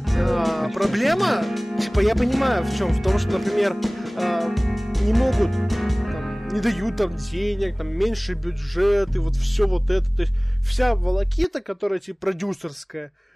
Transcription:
0.05 upright bass F#1, clean electric guitar G#3 A#3, kick, closed hi-hat
0.10 clean electric guitar F4
0.27 closed hi-hat
0.45 snare, closed hi-hat
0.82 snare, closed hi-hat
1.04 snare
1.17 clean electric guitar G#3 A#3, closed hi-hat
1.22 clean electric guitar F4
1.41 snare
1.56 closed hi-hat
1.79 snare
1.95 upright bass C#2, kick, closed hi-hat
2.16 upright bass C#2, snare
2.31 clean electric guitar G#3 A#3 F#4, snare, closed hi-hat
2.70 snare, closed hi-hat
2.89 kick
3.04 upright bass F#1, clean electric guitar G#3 A#3, kick, closed hi-hat
3.10 clean electric guitar F4
3.29 snare
3.45 snare, closed hi-hat
3.64 closed hi-hat
3.82 snare, closed hi-hat
4.05 snare
4.17 clean electric guitar G#3 A#3, closed hi-hat
4.22 clean electric guitar F#4
4.40 closed hi-hat
4.57 upright bass F#1, kick, closed hi-hat
4.77 closed hi-hat
4.94 upright bass A#1, snare, closed hi-hat
5.13 upright bass F#2, clean electric guitar G#3 A#3 F4, kick, closed hi-hat
5.32 kick, closed hi-hat
5.52 closed hi-hat
5.69 upright bass C#2, clean electric guitar G#3 A#3 F#4, snare, closed hi-hat
5.89 kick, closed hi-hat
6.05 upright bass F1, clean electric guitar G#3 C4
6.10 clean electric guitar D#4
9.07 upright bass F1

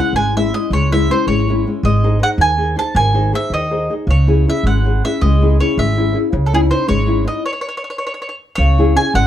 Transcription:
Already playing: nylon-string guitar G#3 C#4 E4, mandolin F#5
0.13 upright bass G#1, nylon-string guitar G#3, mandolin G#5
0.36 nylon-string guitar G#3 C#4 E4, mandolin E5
0.53 nylon-string guitar G#3 C#4 E4, mandolin D#5
0.70 upright bass C#2, nylon-string guitar G#3, mandolin C#5
0.92 nylon-string guitar G#3 C#4 E4, mandolin E5
1.10 nylon-string guitar G#3 C#4 E4, mandolin C5
1.27 upright bass G#1, nylon-string guitar G#3, mandolin C#5
1.48 nylon-string guitar G#3 C#4 E4
1.67 nylon-string guitar G#3 C#4 E4
1.83 upright bass G#1, nylon-string guitar G#3, mandolin D#5
2.04 nylon-string guitar D#4 G#4 C5
2.19 nylon-string guitar D#4 G#4 C5
2.23 mandolin F#5
2.38 upright bass D#2, nylon-string guitar D#3, mandolin G#5
2.57 nylon-string guitar D#4 G#4 C5
2.75 nylon-string guitar D#4 G#4 C5, mandolin A5
2.95 upright bass G#1, nylon-string guitar D#3, mandolin G#5
3.14 nylon-string guitar D#4 G#4 C5
3.32 nylon-string guitar D#4 G#4 C5, mandolin E5
3.50 upright bass D#2, nylon-string guitar D#3, mandolin D#5
3.71 nylon-string guitar D#4 G#4 C5
3.90 nylon-string guitar D#4 G#4 C5
4.07 upright bass C#2, nylon-string guitar C#3, mandolin C#5
4.27 nylon-string guitar C#4 E4 G#4
4.48 nylon-string guitar C#4 E4 G#4, mandolin E5
4.63 upright bass G#1, nylon-string guitar G#3, mandolin F#5
4.85 nylon-string guitar C#4 E4 G#4
5.05 nylon-string guitar C#4 E4 G#4, mandolin E5
5.21 upright bass C#2, nylon-string guitar G#3, mandolin D#5
5.41 nylon-string guitar C#4 E4 G#4
5.60 nylon-string guitar C#4 E4 G#4, mandolin C#5
5.78 upright bass G#1, nylon-string guitar G#3, mandolin E5
5.97 nylon-string guitar C#4 E4 G#4
6.13 nylon-string guitar C#4 E4 G#4
6.32 upright bass C#2, nylon-string guitar C#3
6.46 mandolin A4
6.53 nylon-string guitar C#4 D#4 E4, mandolin G#4
6.70 nylon-string guitar C#4 D#4 E4, mandolin C5
6.88 upright bass G#1, nylon-string guitar G#3, mandolin C#5
7.06 nylon-string guitar C#4 D#4 E4
7.24 nylon-string guitar C#4 D#4 E4, mandolin D#5
7.46 mandolin C#5
7.53 mandolin C#5
7.61 mandolin C#5
7.69 mandolin C#5
7.77 mandolin C#5
7.84 mandolin C#5
7.90 mandolin C#5
7.98 mandolin C#5
8.07 mandolin C#5
8.14 mandolin C#5
8.22 mandolin C#5
8.29 mandolin C#5
8.55 upright bass C#2, nylon-string guitar C#3, mandolin C#5
8.78 nylon-string guitar C#4 E4 G#4
8.95 nylon-string guitar C#4 E4 G#4, mandolin G#5
9.14 upright bass G#1, nylon-string guitar G#3, mandolin F#5

